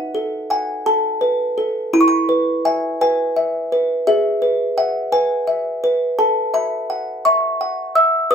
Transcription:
0, 0, Header, 1, 2, 480
1, 0, Start_track
1, 0, Key_signature, 4, "major"
1, 0, Tempo, 715990
1, 1303, Time_signature, 6, 3, 24, 8
1, 1782, Tempo, 705053
1, 5652, End_track
2, 0, Start_track
2, 0, Title_t, "Music box"
2, 0, Program_c, 0, 10
2, 0, Note_on_c, 0, 63, 67
2, 0, Note_on_c, 0, 78, 95
2, 98, Note_on_c, 0, 69, 49
2, 318, Note_off_c, 0, 78, 0
2, 337, Note_on_c, 0, 78, 53
2, 341, Note_on_c, 0, 80, 88
2, 480, Note_off_c, 0, 69, 0
2, 569, Note_off_c, 0, 80, 0
2, 578, Note_on_c, 0, 69, 56
2, 578, Note_on_c, 0, 81, 93
2, 721, Note_off_c, 0, 78, 0
2, 812, Note_on_c, 0, 71, 53
2, 964, Note_off_c, 0, 69, 0
2, 1057, Note_on_c, 0, 69, 55
2, 1203, Note_off_c, 0, 71, 0
2, 1276, Note_off_c, 0, 63, 0
2, 1277, Note_off_c, 0, 81, 0
2, 1296, Note_on_c, 0, 64, 66
2, 1298, Note_on_c, 0, 83, 98
2, 1302, Note_off_c, 0, 69, 0
2, 1345, Note_on_c, 0, 85, 78
2, 1348, Note_off_c, 0, 83, 0
2, 1393, Note_on_c, 0, 83, 100
2, 1395, Note_off_c, 0, 85, 0
2, 1534, Note_on_c, 0, 71, 53
2, 1765, Note_off_c, 0, 83, 0
2, 1778, Note_on_c, 0, 76, 52
2, 1779, Note_on_c, 0, 80, 90
2, 1923, Note_off_c, 0, 71, 0
2, 2012, Note_off_c, 0, 80, 0
2, 2023, Note_on_c, 0, 71, 54
2, 2025, Note_on_c, 0, 80, 99
2, 2165, Note_off_c, 0, 76, 0
2, 2263, Note_on_c, 0, 76, 55
2, 2408, Note_off_c, 0, 71, 0
2, 2507, Note_on_c, 0, 71, 54
2, 2648, Note_off_c, 0, 76, 0
2, 2714, Note_off_c, 0, 64, 0
2, 2718, Note_off_c, 0, 80, 0
2, 2744, Note_on_c, 0, 76, 91
2, 2746, Note_off_c, 0, 71, 0
2, 2746, Note_on_c, 0, 68, 66
2, 2981, Note_on_c, 0, 71, 48
2, 3204, Note_off_c, 0, 76, 0
2, 3223, Note_on_c, 0, 76, 52
2, 3224, Note_on_c, 0, 78, 87
2, 3366, Note_off_c, 0, 71, 0
2, 3454, Note_off_c, 0, 78, 0
2, 3460, Note_on_c, 0, 71, 55
2, 3461, Note_on_c, 0, 80, 97
2, 3608, Note_off_c, 0, 76, 0
2, 3699, Note_on_c, 0, 76, 54
2, 3846, Note_off_c, 0, 71, 0
2, 3946, Note_on_c, 0, 71, 52
2, 4084, Note_off_c, 0, 76, 0
2, 4154, Note_off_c, 0, 80, 0
2, 4156, Note_off_c, 0, 68, 0
2, 4184, Note_off_c, 0, 71, 0
2, 4184, Note_on_c, 0, 69, 69
2, 4184, Note_on_c, 0, 81, 91
2, 4414, Note_off_c, 0, 81, 0
2, 4423, Note_on_c, 0, 76, 49
2, 4426, Note_on_c, 0, 83, 90
2, 4669, Note_on_c, 0, 78, 55
2, 4809, Note_off_c, 0, 76, 0
2, 4887, Note_off_c, 0, 83, 0
2, 4909, Note_on_c, 0, 85, 102
2, 4912, Note_on_c, 0, 76, 60
2, 5050, Note_off_c, 0, 78, 0
2, 5152, Note_on_c, 0, 78, 56
2, 5290, Note_off_c, 0, 76, 0
2, 5365, Note_off_c, 0, 85, 0
2, 5387, Note_on_c, 0, 88, 100
2, 5388, Note_on_c, 0, 76, 57
2, 5530, Note_off_c, 0, 78, 0
2, 5596, Note_off_c, 0, 69, 0
2, 5615, Note_off_c, 0, 88, 0
2, 5625, Note_off_c, 0, 76, 0
2, 5627, Note_on_c, 0, 71, 69
2, 5628, Note_on_c, 0, 87, 110
2, 5652, Note_off_c, 0, 71, 0
2, 5652, Note_off_c, 0, 87, 0
2, 5652, End_track
0, 0, End_of_file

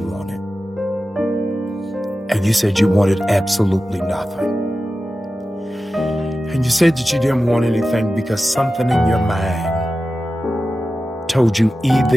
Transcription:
0, 0, Header, 1, 2, 480
1, 0, Start_track
1, 0, Tempo, 785340
1, 1192, Tempo, 839161
1, 1664, Time_signature, 4, 2, 24, 8
1, 2152, Tempo, 779221
1, 3592, Tempo, 759494
1, 4552, Tempo, 731707
1, 5992, Tempo, 764331
1, 6952, Tempo, 710900
1, 7572, End_track
2, 0, Start_track
2, 0, Title_t, "Grand piano"
2, 0, Program_c, 0, 0
2, 0, Control_c, 0, 64, 127
2, 0, Note_on_c, 0, 43, 40
2, 0, Note_on_c, 0, 70, 46
2, 468, Note_on_c, 0, 72, 49
2, 469, Note_off_c, 0, 70, 0
2, 707, Note_on_c, 0, 74, 56
2, 713, Note_off_c, 0, 72, 0
2, 722, Note_on_c, 0, 58, 30
2, 724, Note_on_c, 0, 70, 35
2, 725, Note_on_c, 0, 62, 27
2, 1184, Note_on_c, 0, 72, 45
2, 1188, Note_off_c, 0, 74, 0
2, 1626, Note_off_c, 0, 43, 0
2, 1644, Note_off_c, 0, 58, 0
2, 1644, Note_off_c, 0, 70, 0
2, 1645, Note_off_c, 0, 62, 0
2, 1652, Note_on_c, 0, 70, 56
2, 1660, Note_off_c, 0, 72, 0
2, 1671, Note_on_c, 0, 43, 40
2, 1675, Control_c, 0, 64, 0
2, 1803, Control_c, 0, 64, 127
2, 1909, Note_on_c, 0, 77, 58
2, 1912, Note_off_c, 0, 70, 0
2, 2380, Note_on_c, 0, 75, 51
2, 2389, Note_off_c, 0, 77, 0
2, 2616, Note_on_c, 0, 74, 51
2, 2625, Note_off_c, 0, 75, 0
2, 2631, Note_on_c, 0, 58, 32
2, 2634, Note_on_c, 0, 68, 34
2, 2635, Note_on_c, 0, 62, 31
2, 3105, Note_off_c, 0, 74, 0
2, 3568, Note_off_c, 0, 58, 0
2, 3569, Note_off_c, 0, 68, 0
2, 3570, Note_off_c, 0, 62, 0
2, 3572, Note_off_c, 0, 43, 0
2, 3574, Note_on_c, 0, 75, 66
2, 3595, Note_on_c, 0, 39, 43
2, 3604, Control_c, 0, 64, 0
2, 3709, Control_c, 0, 64, 127
2, 4308, Note_off_c, 0, 75, 0
2, 4311, Note_on_c, 0, 72, 56
2, 4542, Note_on_c, 0, 74, 52
2, 4550, Note_off_c, 0, 72, 0
2, 4557, Note_on_c, 0, 58, 36
2, 4561, Note_on_c, 0, 67, 36
2, 4563, Note_on_c, 0, 63, 33
2, 4771, Note_on_c, 0, 75, 62
2, 4788, Note_off_c, 0, 74, 0
2, 5253, Note_on_c, 0, 77, 65
2, 5258, Note_off_c, 0, 75, 0
2, 5483, Note_off_c, 0, 39, 0
2, 5484, Note_off_c, 0, 58, 0
2, 5486, Note_off_c, 0, 67, 0
2, 5486, Note_on_c, 0, 78, 78
2, 5487, Note_off_c, 0, 63, 0
2, 5500, Note_off_c, 0, 77, 0
2, 5504, Note_on_c, 0, 40, 54
2, 5518, Control_c, 0, 64, 0
2, 5617, Control_c, 0, 64, 127
2, 5969, Note_on_c, 0, 76, 67
2, 5981, Note_off_c, 0, 78, 0
2, 6464, Note_on_c, 0, 57, 38
2, 6464, Note_on_c, 0, 61, 36
2, 6467, Note_on_c, 0, 67, 37
2, 7185, Note_off_c, 0, 76, 0
2, 7404, Note_off_c, 0, 57, 0
2, 7404, Note_off_c, 0, 61, 0
2, 7406, Note_off_c, 0, 40, 0
2, 7406, Note_off_c, 0, 67, 0
2, 7416, Note_on_c, 0, 78, 77
2, 7435, Note_on_c, 0, 38, 54
2, 7447, Control_c, 0, 64, 0
2, 7551, Control_c, 0, 64, 127
2, 7572, Note_off_c, 0, 38, 0
2, 7572, Note_off_c, 0, 78, 0
2, 7572, End_track
0, 0, End_of_file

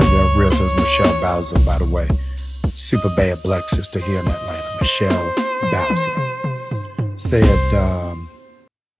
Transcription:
0, 0, Header, 1, 4, 480
1, 0, Start_track
1, 0, Key_signature, -3, "minor"
1, 0, Tempo, 1036269
1, 717, Time_signature, 12, 3, 24, 8
1, 717, Tempo, 1086957
1, 3865, End_track
2, 0, Start_track
2, 0, Title_t, "Tenor saxophone"
2, 0, Program_c, 0, 66
2, 0, Note_on_c, 0, 73, 100
2, 223, Note_off_c, 0, 73, 0
2, 233, Note_on_c, 0, 73, 107
2, 705, Note_off_c, 0, 73, 0
2, 1332, Note_on_c, 0, 75, 74
2, 1437, Note_off_c, 0, 75, 0
2, 1571, Note_on_c, 0, 75, 67
2, 1676, Note_off_c, 0, 75, 0
2, 1808, Note_on_c, 0, 72, 76
2, 1930, Note_on_c, 0, 75, 84
2, 1936, Note_off_c, 0, 72, 0
2, 2160, Note_on_c, 0, 72, 94
2, 2167, Note_off_c, 0, 75, 0
2, 3236, Note_off_c, 0, 72, 0
2, 3315, Note_on_c, 0, 72, 91
2, 3522, Note_off_c, 0, 72, 0
2, 3865, End_track
3, 0, Start_track
3, 0, Title_t, "Fingered electric bass"
3, 0, Program_c, 1, 33
3, 0, Note_on_c, 1, 37, 101
3, 700, Note_off_c, 1, 37, 0
3, 720, Note_on_c, 1, 36, 84
3, 3235, Note_off_c, 1, 36, 0
3, 3310, Note_on_c, 1, 36, 90
3, 3511, Note_off_c, 1, 36, 0
3, 3865, End_track
4, 0, Start_track
4, 0, Title_t, "Drums"
4, 0, Note_on_c, 9, 36, 79
4, 0, Note_on_c, 9, 42, 89
4, 6, Note_on_c, 9, 38, 83
4, 45, Note_off_c, 9, 36, 0
4, 45, Note_off_c, 9, 42, 0
4, 52, Note_off_c, 9, 38, 0
4, 240, Note_on_c, 9, 38, 83
4, 286, Note_off_c, 9, 38, 0
4, 360, Note_on_c, 9, 38, 65
4, 406, Note_off_c, 9, 38, 0
4, 475, Note_on_c, 9, 42, 64
4, 483, Note_on_c, 9, 38, 92
4, 522, Note_off_c, 9, 42, 0
4, 529, Note_off_c, 9, 38, 0
4, 720, Note_on_c, 9, 36, 91
4, 722, Note_on_c, 9, 49, 71
4, 764, Note_off_c, 9, 36, 0
4, 766, Note_off_c, 9, 49, 0
4, 960, Note_on_c, 9, 36, 61
4, 961, Note_on_c, 9, 49, 35
4, 1004, Note_off_c, 9, 36, 0
4, 1005, Note_off_c, 9, 49, 0
4, 1082, Note_on_c, 9, 57, 42
4, 1126, Note_off_c, 9, 57, 0
4, 1199, Note_on_c, 9, 36, 56
4, 1201, Note_on_c, 9, 49, 41
4, 1243, Note_off_c, 9, 36, 0
4, 1245, Note_off_c, 9, 49, 0
4, 1321, Note_on_c, 9, 57, 48
4, 1365, Note_off_c, 9, 57, 0
4, 1437, Note_on_c, 9, 49, 39
4, 1438, Note_on_c, 9, 36, 51
4, 1481, Note_off_c, 9, 49, 0
4, 1482, Note_off_c, 9, 36, 0
4, 1559, Note_on_c, 9, 57, 45
4, 1603, Note_off_c, 9, 57, 0
4, 1677, Note_on_c, 9, 49, 46
4, 1678, Note_on_c, 9, 36, 59
4, 1722, Note_off_c, 9, 36, 0
4, 1722, Note_off_c, 9, 49, 0
4, 1799, Note_on_c, 9, 57, 45
4, 1844, Note_off_c, 9, 57, 0
4, 1917, Note_on_c, 9, 49, 44
4, 1918, Note_on_c, 9, 36, 64
4, 1961, Note_off_c, 9, 49, 0
4, 1962, Note_off_c, 9, 36, 0
4, 2039, Note_on_c, 9, 57, 46
4, 2083, Note_off_c, 9, 57, 0
4, 2158, Note_on_c, 9, 49, 48
4, 2159, Note_on_c, 9, 36, 57
4, 2202, Note_off_c, 9, 49, 0
4, 2203, Note_off_c, 9, 36, 0
4, 2286, Note_on_c, 9, 38, 76
4, 2330, Note_off_c, 9, 38, 0
4, 2405, Note_on_c, 9, 38, 77
4, 2449, Note_off_c, 9, 38, 0
4, 2519, Note_on_c, 9, 48, 77
4, 2563, Note_off_c, 9, 48, 0
4, 2639, Note_on_c, 9, 48, 99
4, 2684, Note_off_c, 9, 48, 0
4, 2759, Note_on_c, 9, 47, 78
4, 2803, Note_off_c, 9, 47, 0
4, 2878, Note_on_c, 9, 47, 83
4, 2922, Note_off_c, 9, 47, 0
4, 2999, Note_on_c, 9, 45, 80
4, 3043, Note_off_c, 9, 45, 0
4, 3118, Note_on_c, 9, 45, 92
4, 3163, Note_off_c, 9, 45, 0
4, 3236, Note_on_c, 9, 43, 77
4, 3280, Note_off_c, 9, 43, 0
4, 3310, Note_on_c, 9, 49, 90
4, 3311, Note_on_c, 9, 36, 94
4, 3317, Note_on_c, 9, 38, 76
4, 3354, Note_off_c, 9, 49, 0
4, 3355, Note_off_c, 9, 36, 0
4, 3361, Note_off_c, 9, 38, 0
4, 3865, End_track
0, 0, End_of_file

